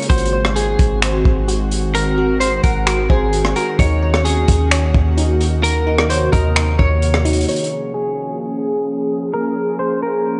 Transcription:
0.00 3.75 G#3 medium
0.00 0.10 A#4 medium
0.00 closed hi-hat medium
0.10 0.76 G#1 loud
0.10 7.44 D#3 medium
0.10 3.75 C4 medium
0.10 3.75 F#4 medium
0.10 1.47 F#4 medium
0.10 0.53 C5 loud
0.10 kick loud
0.10 closed hi-hat medium
0.18 closed hi-hat medium
0.25 closed hi-hat medium
0.33 1.01 C5 medium
0.45 cross-stick loud
0.56 0.99 G#4 medium
0.56 closed hi-hat medium
0.79 1.23 G#1 loud
0.79 kick loud
0.79 closed hi-hat medium
1.02 2.39 C5 medium
1.02 finger snap loud
1.02 closed hi-hat medium
1.25 2.60 G#1 loud
1.25 kick medium
1.48 2.17 F#4 medium
1.48 closed hi-hat medium
1.71 closed hi-hat medium
1.95 2.38 A#4 loud
1.95 closed hi-hat medium
2.18 2.85 F#4 loud
2.40 3.08 C5 medium
2.40 2.62 C5 medium
2.40 closed hi-hat medium
2.63 3.08 G#1 loud
2.63 3.07 A#4 medium
2.63 3.79 F#5 medium
2.63 kick medium
2.63 closed hi-hat medium
2.87 3.55 F#4 loud
2.87 finger snap loud
2.87 closed hi-hat medium
3.10 3.54 G#1 loud
3.10 3.53 G#4 medium
3.10 3.79 C5 medium
3.10 kick medium
3.33 closed hi-hat medium
3.45 cross-stick loud
3.56 3.79 F#4 loud
3.56 3.78 A#4 medium
3.56 closed hi-hat medium
3.79 4.46 D#2 loud
3.79 7.45 A#3 medium
3.79 5.62 C#4 medium
3.79 5.16 D#4 medium
3.79 7.45 F#4 medium
3.79 4.23 C#5 medium
3.79 kick loud
3.79 closed hi-hat medium
4.02 4.70 C#5 medium
4.14 cross-stick loud
4.25 4.68 G#4 medium
4.25 closed hi-hat medium
4.48 4.93 D#2 loud
4.48 kick loud
4.48 closed hi-hat medium
4.71 6.09 C#5 medium
4.71 finger snap loud
4.71 closed hi-hat medium
4.94 6.29 D#2 loud
4.94 kick medium
5.17 5.86 D#4 medium
5.17 closed hi-hat medium
5.41 closed hi-hat medium
5.63 7.46 C3 medium
5.63 6.07 A#4 loud
5.63 closed hi-hat medium
5.87 6.55 D#4 loud
5.98 cross-stick medium
6.10 6.32 C5 medium
6.10 6.77 C#5 medium
6.10 closed hi-hat medium
6.32 6.77 D#2 loud
6.32 6.76 A#4 medium
6.32 7.48 D#5 medium
6.32 kick loud
6.32 closed hi-hat medium
6.56 7.24 D#4 medium
6.56 finger snap loud
6.56 closed hi-hat medium
6.79 7.46 D#2 loud
6.79 7.48 C#5 medium
6.79 7.44 C#5 medium
6.79 kick medium
7.02 closed hi-hat medium
7.14 cross-stick loud
7.25 7.48 D#4 loud
7.25 closed hi-hat medium
7.33 closed hi-hat medium
7.41 closed hi-hat medium
7.48 10.39 F3 medium
7.48 10.39 A#3 medium
7.48 10.39 C#4 medium
7.48 10.39 G#4 medium
7.48 7.92 C#5 loud
7.48 closed hi-hat medium
7.56 closed hi-hat medium
7.64 closed hi-hat medium
7.94 8.38 G#4 medium
9.34 9.77 A#4 loud
9.79 10.01 C5 medium
10.03 10.39 A#4 medium

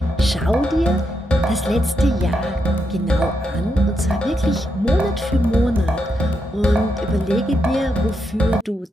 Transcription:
0.09 bombo rim soft
0.09 high conga soft
0.19 bombo low loud
0.19 cowbell soft
0.19 high conga medium
0.31 bombo rim soft
0.41 bombo rim soft
0.41 djembe slap soft
0.41 djembe bass medium
0.41 low conga medium
0.53 bombo rim medium
0.53 djembe slap medium
0.53 djembe tone medium
0.64 cowbell medium
0.76 bombo low medium
0.86 bombo rim soft
0.86 cowbell medium
0.86 high conga medium
0.86 djembe bass medium
0.86 low conga medium
0.98 djembe slap medium
0.98 high conga soft
1.09 bombo rim soft
1.09 high conga soft
1.31 bombo low medium
1.31 cowbell medium
1.31 high conga soft
1.31 djembe bass medium
1.31 low conga medium
1.43 bombo rim medium
1.43 djembe slap medium
1.43 djembe tone medium
1.43 high conga soft
1.65 bombo rim soft
1.65 cowbell medium
1.65 djembe slap soft
1.65 high conga soft
1.76 low conga medium
1.76 djembe bass medium
1.88 djembe slap soft
1.98 bombo low loud
1.98 cowbell medium
1.98 high conga medium
2.11 bombo rim soft
2.20 djembe bass medium
2.20 low conga medium
2.32 bombo rim medium
2.32 djembe slap soft
2.32 djembe tone soft
2.43 cowbell medium
2.43 high conga soft
2.55 bombo low medium
2.55 high conga soft
2.65 bombo rim soft
2.65 cowbell soft
2.65 djembe slap soft
2.65 high conga medium
2.65 djembe bass medium
2.65 low conga medium
2.78 djembe slap soft
2.78 low conga soft
2.88 high conga soft
3.00 high conga medium
3.10 bombo low medium
3.10 cowbell medium
3.10 low conga medium
3.10 djembe bass medium
3.22 bombo rim medium
3.22 djembe slap soft
3.22 high conga soft
3.22 djembe tone soft
3.44 cowbell soft
3.54 djembe bass medium
3.54 low conga medium
3.67 bombo rim soft
3.67 high conga soft
3.76 bombo low loud
3.76 cowbell soft
3.76 high conga medium
3.89 bombo rim soft
3.99 bombo rim soft
3.99 djembe slap soft
3.99 djembe bass medium
3.99 low conga medium
4.11 bombo rim medium
4.11 djembe slap medium
4.11 djembe tone medium
4.21 cowbell medium
4.33 bombo low medium
4.43 bombo rim soft
4.43 cowbell soft
4.43 high conga medium
4.43 djembe bass medium
4.43 low conga medium
4.56 djembe slap medium
4.56 high conga soft
4.65 bombo rim soft
4.65 high conga soft
4.87 bombo low medium
4.87 cowbell medium
4.87 djembe bass medium
4.87 low conga medium
5.00 bombo rim medium
5.00 djembe slap medium
5.00 high conga soft
5.00 djembe tone medium
5.22 cowbell soft
5.32 low conga medium
5.32 djembe bass medium
5.44 bombo rim soft
5.44 djembe slap medium
5.44 high conga soft
5.53 bombo low loud
5.53 cowbell soft
5.53 high conga medium
5.66 bombo rim soft
5.76 bombo rim soft
5.76 djembe slap soft
5.76 djembe bass medium
5.76 low conga medium
5.88 bombo rim medium
5.88 djembe slap medium
5.88 djembe tone medium
5.98 cowbell medium
6.10 bombo low medium
6.20 bombo rim soft
6.20 cowbell soft
6.20 high conga medium
6.20 low conga medium
6.20 djembe bass medium
6.32 djembe slap medium
6.32 high conga soft
6.42 bombo rim soft
6.42 high conga soft
6.63 bombo low medium
6.63 cowbell medium
6.63 low conga medium
6.63 djembe bass medium
6.76 bombo rim medium
6.76 djembe slap soft
6.76 high conga medium
6.76 djembe tone medium
6.98 cowbell soft
7.08 low conga medium
7.08 djembe bass medium
7.20 bombo rim soft
7.20 djembe slap medium
7.20 high conga soft
7.30 cowbell medium
7.30 high conga medium
7.42 bombo rim soft
7.52 bombo rim soft
7.52 djembe slap soft
7.52 low conga medium
7.52 djembe bass medium
7.64 bombo rim medium
7.64 djembe slap medium
7.64 djembe tone medium
7.74 cowbell medium
7.87 bombo low medium
7.96 bombo rim soft
7.96 cowbell soft
7.96 high conga medium
7.96 low conga medium
7.96 djembe bass medium
8.08 djembe slap medium
8.08 high conga soft
8.18 high conga soft
8.40 bombo low medium
8.40 cowbell medium
8.40 djembe slap soft
8.40 low conga medium
8.40 djembe bass medium
8.52 bombo rim medium
8.52 djembe slap medium
8.52 high conga medium
8.52 djembe tone soft

